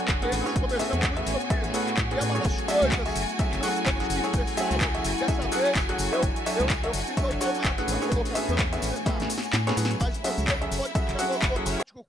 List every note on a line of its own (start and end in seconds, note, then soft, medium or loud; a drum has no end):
0.00 0.32 D4 medium
0.00 10.02 F#4 medium
0.00 3.97 C#5 medium
0.00 1.15 E5 medium
0.00 1.19 F#5 medium
0.00 10.02 G#5 medium
0.08 0.27 F#1 medium
0.08 kick loud
0.08 clap loud
0.08 closed hi-hat medium
0.08 shaker soft
0.22 0.43 A2 medium
0.22 0.43 C#4 medium
0.22 0.43 G#4 medium
0.22 0.43 A4 medium
0.22 0.43 B4 medium
0.22 0.43 F#5 loud
0.22 closed hi-hat medium
0.32 0.42 A1 loud
0.32 3.83 B3 medium
0.32 open hi-hat loud
0.32 shaker medium
0.46 0.77 A2 medium
0.46 0.77 C#4 medium
0.46 0.77 G#4 medium
0.46 0.77 A4 medium
0.46 0.77 B4 medium
0.46 0.77 C#5 medium
0.46 shaker soft
0.55 0.66 A1 loud
0.55 6.90 A3 medium
0.55 kick loud
0.55 closed hi-hat medium
0.55 shaker soft
0.69 open hi-hat medium
0.69 shaker soft
0.79 1.04 A2 medium
0.79 1.04 C#4 medium
0.79 1.04 G#4 medium
0.79 1.04 A4 medium
0.79 1.04 B4 medium
0.79 1.04 E5 medium
0.79 open hi-hat loud
0.79 shaker medium
0.93 1.23 E2 loud
0.93 closed hi-hat soft
0.93 shaker soft
1.03 kick loud
1.03 clap loud
1.03 closed hi-hat medium
1.03 shaker soft
1.17 1.31 A2 medium
1.17 1.31 C#4 medium
1.17 1.31 G#4 medium
1.17 1.31 A4 medium
1.17 1.31 B4 medium
1.17 1.31 E5 medium
1.17 closed hi-hat soft
1.27 1.37 A1 medium
1.27 6.90 G#5 medium
1.27 open hi-hat loud
1.27 shaker medium
1.40 closed hi-hat soft
1.40 shaker soft
1.50 1.72 A2 medium
1.50 1.72 C#4 medium
1.50 1.72 G#4 medium
1.50 1.72 A4 medium
1.50 1.72 B4 medium
1.50 1.72 E5 loud
1.50 kick loud
1.50 closed hi-hat medium
1.50 shaker soft
1.64 1.71 A1 medium
1.64 closed hi-hat soft
1.64 shaker soft
1.74 1.91 A2 medium
1.74 1.91 C#4 medium
1.74 1.91 G#4 medium
1.74 1.91 A4 medium
1.74 1.91 B4 medium
1.74 1.91 F#5 loud
1.74 open hi-hat loud
1.74 shaker medium
1.87 clap soft
1.87 closed hi-hat soft
1.87 shaker soft
1.97 2.16 A2 loud
1.97 kick loud
1.97 clap loud
1.97 closed hi-hat medium
1.97 shaker soft
2.11 2.32 A2 medium
2.11 2.32 C#4 medium
2.11 2.32 G#4 medium
2.11 2.32 A4 medium
2.11 2.32 B4 medium
2.11 2.32 F#5 loud
2.11 closed hi-hat medium
2.21 2.40 A2 medium
2.21 open hi-hat loud
2.21 shaker medium
2.35 2.66 F#3 medium
2.35 2.66 C#4 medium
2.35 2.66 F#4 medium
2.35 2.66 G#4 medium
2.35 2.66 A4 medium
2.35 2.66 C#5 medium
2.35 shaker soft
2.44 2.55 F#1 loud
2.44 6.90 E4 medium
2.44 kick loud
2.44 closed hi-hat medium
2.44 tambourine medium
2.44 shaker soft
2.58 closed hi-hat medium
2.58 tambourine soft
2.58 shaker soft
2.68 2.93 F#3 medium
2.68 2.93 C#4 medium
2.68 2.93 F#4 medium
2.68 2.93 G#4 medium
2.68 2.93 A4 medium
2.68 2.93 E5 medium
2.68 open hi-hat loud
2.68 tambourine loud
2.68 shaker medium
2.82 3.11 C#2 loud
2.82 closed hi-hat soft
2.82 tambourine soft
2.82 shaker soft
2.92 kick loud
2.92 clap loud
2.92 closed hi-hat medium
2.92 tambourine medium
2.92 shaker soft
3.06 3.20 F#3 medium
3.06 3.20 C#4 medium
3.06 3.20 F#4 medium
3.06 3.20 G#4 medium
3.06 3.20 A4 medium
3.06 3.20 E5 medium
3.06 closed hi-hat soft
3.06 tambourine soft
3.16 3.26 F#1 medium
3.16 open hi-hat loud
3.16 tambourine medium
3.16 shaker medium
3.29 closed hi-hat soft
3.29 tambourine soft
3.29 shaker soft
3.39 3.61 F#3 medium
3.39 3.61 C#4 medium
3.39 3.61 F#4 medium
3.39 3.61 G#4 medium
3.39 3.61 A4 medium
3.39 3.61 E5 loud
3.39 kick loud
3.39 closed hi-hat medium
3.39 tambourine medium
3.39 shaker soft
3.52 3.60 F#1 medium
3.52 8.74 F#5 medium
3.52 clap soft
3.52 closed hi-hat medium
3.52 tambourine soft
3.52 shaker soft
3.63 3.80 F#3 medium
3.63 3.80 C#4 medium
3.63 3.80 F#4 medium
3.63 3.80 G#4 medium
3.63 3.80 A4 medium
3.63 3.80 F#5 loud
3.63 open hi-hat loud
3.63 tambourine loud
3.63 shaker medium
3.76 closed hi-hat soft
3.76 tambourine soft
3.76 shaker soft
3.86 4.05 F#1 medium
3.86 kick loud
3.86 clap loud
3.86 closed hi-hat medium
3.86 tambourine medium
3.86 shaker soft
3.99 4.20 F#3 medium
3.99 4.20 C#4 medium
3.99 4.20 F#4 medium
3.99 4.20 G#4 medium
3.99 4.20 A4 medium
3.99 4.20 F#5 loud
3.99 closed hi-hat medium
3.99 tambourine soft
4.10 4.20 F#1 loud
4.10 open hi-hat loud
4.10 tambourine medium
4.10 shaker medium
4.24 4.55 F#3 medium
4.24 4.55 C#4 medium
4.24 4.55 F#4 medium
4.24 4.55 G#4 medium
4.24 4.55 A4 medium
4.24 4.55 C#5 medium
4.24 tambourine soft
4.24 shaker soft
4.33 4.44 F#1 loud
4.33 kick loud
4.33 closed hi-hat medium
4.33 tambourine medium
4.33 shaker soft
4.47 open hi-hat medium
4.47 tambourine soft
4.47 shaker soft
4.57 4.82 F#3 medium
4.57 4.82 C#4 medium
4.57 4.82 F#4 medium
4.57 4.82 G#4 medium
4.57 4.82 A4 medium
4.57 4.82 E5 loud
4.57 open hi-hat loud
4.57 tambourine medium
4.57 shaker medium
4.71 5.00 C#2 loud
4.71 closed hi-hat soft
4.71 tambourine soft
4.71 shaker soft
4.80 kick loud
4.80 clap loud
4.80 closed hi-hat medium
4.80 tambourine soft
4.80 shaker soft
4.95 5.09 F#3 medium
4.95 5.09 C#4 medium
4.95 5.09 F#4 medium
4.95 5.09 G#4 medium
4.95 5.09 A4 medium
4.95 5.09 E5 medium
4.95 closed hi-hat medium
4.95 tambourine soft
5.04 5.15 F#1 medium
5.04 open hi-hat loud
5.04 tambourine medium
5.04 shaker medium
5.18 closed hi-hat soft
5.18 tambourine soft
5.18 shaker soft
5.28 5.50 F#3 medium
5.28 5.50 C#4 medium
5.28 5.50 F#4 medium
5.28 5.50 G#4 medium
5.28 5.50 A4 medium
5.28 5.50 E5 loud
5.28 kick loud
5.28 closed hi-hat medium
5.28 tambourine soft
5.28 shaker soft
5.42 5.49 F#1 medium
5.42 closed hi-hat medium
5.42 tambourine soft
5.42 shaker soft
5.52 5.69 F#3 medium
5.52 5.69 C#4 medium
5.52 5.69 F#4 medium
5.52 5.69 G#4 medium
5.52 5.69 A4 medium
5.52 5.69 F#5 loud
5.52 open hi-hat loud
5.52 tambourine medium
5.52 shaker medium
5.65 clap soft
5.65 closed hi-hat soft
5.65 tambourine soft
5.65 shaker soft
5.75 5.94 F#1 medium
5.75 kick loud
5.75 clap loud
5.75 closed hi-hat medium
5.75 tambourine soft
5.75 shaker soft
5.89 6.09 F#3 medium
5.89 6.09 C#4 medium
5.89 6.09 F#4 medium
5.89 6.09 G#4 medium
5.89 6.09 A4 medium
5.89 6.09 F#5 loud
5.89 closed hi-hat medium
5.89 tambourine soft
5.98 6.09 F#1 loud
5.98 open hi-hat loud
5.98 tambourine medium
5.98 shaker medium
6.13 6.44 F#3 medium
6.13 6.44 D4 medium
6.13 6.44 F#4 medium
6.13 6.44 A4 medium
6.13 6.44 C#5 medium
6.13 6.44 E5 medium
6.13 tambourine soft
6.13 shaker soft
6.23 6.33 F#1 loud
6.23 7.88 D4 medium
6.23 kick loud
6.23 closed hi-hat medium
6.23 tambourine soft
6.23 shaker soft
6.36 closed hi-hat medium
6.36 tambourine soft
6.36 shaker soft
6.46 6.71 F#3 medium
6.46 6.71 D4 medium
6.46 6.71 F#4 medium
6.46 6.71 A4 medium
6.46 6.71 C#5 medium
6.46 6.71 E5 medium
6.46 open hi-hat loud
6.46 tambourine loud
6.46 shaker medium
6.58 6.89 C#2 loud
6.58 10.01 C#5 medium
6.58 closed hi-hat soft
6.58 tambourine soft
6.58 shaker soft
6.70 kick loud
6.70 clap loud
6.70 closed hi-hat medium
6.70 tambourine medium
6.70 shaker soft
6.84 6.98 F#3 medium
6.84 6.98 D4 medium
6.84 6.98 F#4 medium
6.84 6.98 A4 medium
6.84 6.98 C#5 medium
6.84 6.98 E5 medium
6.84 closed hi-hat medium
6.84 tambourine soft
6.93 7.04 F#1 medium
6.93 open hi-hat loud
6.93 tambourine loud
6.93 shaker medium
6.98 8.75 E5 medium
7.07 closed hi-hat soft
7.07 tambourine soft
7.07 shaker soft
7.17 7.39 F#3 medium
7.17 7.39 D4 medium
7.17 7.39 F#4 medium
7.17 7.39 A4 medium
7.17 7.39 C#5 medium
7.17 7.39 E5 loud
7.17 kick loud
7.17 closed hi-hat medium
7.17 tambourine medium
7.17 shaker soft
7.31 7.38 F#1 medium
7.31 clap soft
7.31 closed hi-hat medium
7.31 shaker soft
7.41 7.58 F#3 medium
7.41 7.58 D4 medium
7.41 7.58 F#4 medium
7.41 7.58 A4 medium
7.41 7.58 C#5 medium
7.41 7.58 F#5 loud
7.41 open hi-hat loud
7.41 tambourine medium
7.41 shaker medium
7.54 closed hi-hat soft
7.54 tambourine soft
7.54 shaker soft
7.64 7.83 F#1 medium
7.64 kick loud
7.64 clap loud
7.64 closed hi-hat medium
7.64 tambourine soft
7.64 shaker soft
7.78 7.98 A2 medium
7.78 7.98 C#4 medium
7.78 7.98 G#4 medium
7.78 7.98 A4 medium
7.78 7.98 B4 medium
7.78 7.98 F#5 loud
7.78 closed hi-hat medium
7.78 tambourine soft
7.88 7.98 A1 loud
7.88 10.01 B3 medium
7.88 open hi-hat loud
7.88 tambourine medium
7.88 shaker medium
8.01 8.33 A2 medium
8.01 8.33 C#4 medium
8.01 8.33 G#4 medium
8.01 8.33 A4 medium
8.01 8.33 B4 medium
8.01 8.33 C#5 medium
8.01 tambourine soft
8.01 shaker soft
8.12 8.22 A1 loud
8.12 kick loud
8.12 closed hi-hat medium
8.12 tambourine soft
8.12 shaker soft
8.25 open hi-hat medium
8.25 tambourine soft
8.25 shaker soft
8.35 8.60 A2 medium
8.35 8.60 C#4 medium
8.35 8.60 G#4 medium
8.35 8.60 A4 medium
8.35 8.60 B4 medium
8.35 8.60 E5 medium
8.35 open hi-hat loud
8.35 tambourine medium
8.35 shaker medium
8.41 10.01 A3 medium
8.49 8.78 E2 loud
8.49 closed hi-hat soft
8.49 tambourine soft
8.49 shaker soft
8.58 10.01 G#5 medium
8.58 kick loud
8.58 clap loud
8.58 closed hi-hat medium
8.58 tambourine medium
8.58 shaker soft
8.73 8.87 A2 medium
8.73 8.87 C#4 medium
8.73 8.87 G#4 medium
8.73 8.87 A4 medium
8.73 8.87 B4 medium
8.73 8.87 E5 medium
8.73 closed hi-hat medium
8.73 tambourine soft
8.73 shaker soft
8.82 8.93 A1 medium
8.82 open hi-hat loud
8.82 tambourine medium
8.82 shaker medium
8.95 closed hi-hat soft
8.95 tambourine soft
8.95 shaker soft
9.06 9.28 A2 loud
9.06 9.28 C#4 medium
9.06 9.28 G#4 medium
9.06 9.28 A4 medium
9.06 9.28 B4 medium
9.06 9.28 E5 loud
9.06 kick loud
9.06 snare medium
9.06 closed hi-hat medium
9.06 tambourine soft
9.06 shaker soft
9.20 9.27 A1 medium
9.20 snare medium
9.20 closed hi-hat medium
9.20 tambourine soft
9.20 shaker soft
9.30 open hi-hat loud
9.30 tambourine loud
9.30 shaker medium
9.38 snare medium
9.44 closed hi-hat soft
9.44 tambourine soft
9.44 shaker soft
9.53 9.72 A2 loud
9.53 snare medium
9.53 clap loud
9.53 closed hi-hat medium
9.53 tambourine soft
9.53 shaker soft
9.67 9.76 A2 medium
9.67 9.76 C#4 medium
9.67 9.76 G#4 medium
9.67 9.76 A4 medium
9.67 9.76 B4 medium
9.67 9.76 C#5 loud
9.67 snare loud
9.67 closed hi-hat medium
9.67 tambourine soft
9.67 shaker soft
9.77 9.95 A2 medium
9.77 9.94 F#3 medium
9.77 9.94 C#4 medium
9.77 9.94 G#4 medium
9.77 9.94 A4 medium
9.77 9.94 B4 medium
9.77 9.94 F#5 medium
9.77 open hi-hat loud
9.77 tambourine medium
9.77 shaker medium
9.85 snare loud
9.91 closed hi-hat soft
9.91 tambourine soft
9.91 shaker soft
10.00 10.11 F#1 loud
10.00 11.83 E4 medium
10.00 11.83 E5 medium
10.00 kick loud
10.00 closed hi-hat medium
10.00 tambourine medium
10.00 shaker soft
10.14 closed hi-hat medium
10.14 tambourine soft
10.14 shaker soft
10.24 10.49 F#3 medium
10.24 10.49 C#4 medium
10.24 10.49 F#4 medium
10.24 10.49 G#4 medium
10.24 10.49 A4 medium
10.24 10.49 E5 medium
10.24 open hi-hat loud
10.24 tambourine medium
10.24 shaker medium
10.38 10.67 C#2 loud
10.38 closed hi-hat soft
10.38 tambourine soft
10.38 shaker soft
10.48 kick loud
10.48 clap loud
10.48 closed hi-hat medium
10.48 tambourine medium
10.48 shaker soft
10.62 10.76 F#3 medium
10.62 10.76 C#4 medium
10.62 10.76 F#4 medium
10.62 10.76 G#4 medium
10.62 10.76 A4 medium
10.62 10.76 E5 medium
10.62 closed hi-hat medium
10.62 tambourine soft
10.72 10.82 F#1 medium
10.72 open hi-hat loud
10.72 tambourine medium
10.72 shaker medium
10.85 closed hi-hat soft
10.85 tambourine soft
10.85 shaker soft
10.95 11.17 F#3 medium
10.95 11.17 C#4 medium
10.95 11.17 F#4 medium
10.95 11.17 G#4 medium
10.95 11.17 A4 medium
10.95 11.17 E5 loud
10.95 kick loud
10.95 closed hi-hat medium
10.95 tambourine medium
10.95 shaker soft
11.09 11.16 F#1 medium
11.09 clap soft
11.09 closed hi-hat medium
11.09 tambourine soft
11.09 shaker soft
11.19 11.36 F#3 medium
11.19 11.36 C#4 medium
11.19 11.36 F#4 medium
11.19 11.36 G#4 medium
11.19 11.36 A4 medium
11.19 11.36 F#5 loud
11.19 open hi-hat loud
11.19 tambourine medium
11.19 shaker medium
11.32 closed hi-hat soft
11.32 tambourine soft
11.32 shaker soft
11.42 11.61 F#1 medium
11.42 kick loud
11.42 clap loud
11.42 closed hi-hat medium
11.42 tambourine medium
11.42 shaker soft
11.55 11.76 F#3 medium
11.55 11.76 C#4 medium
11.55 11.76 F#4 medium
11.55 11.76 G#4 medium
11.55 11.76 A4 medium
11.55 11.76 F#5 loud
11.55 closed hi-hat medium
11.55 tambourine soft
11.66 11.76 F#1 loud
11.66 open hi-hat loud
11.66 tambourine medium
11.66 shaker medium
11.80 11.83 F#3 medium
11.80 11.83 C#4 medium
11.80 11.83 F#4 medium
11.80 11.83 A4 medium
11.80 11.83 C#5 medium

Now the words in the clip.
por quê? Nós conversamos muito sobre isso. E é uma das coisas que nós temos que emprestar. O, dessa vez, eu, eu, eu fiz automático a colocação e fiz errado. Mas você não pode ficar no automático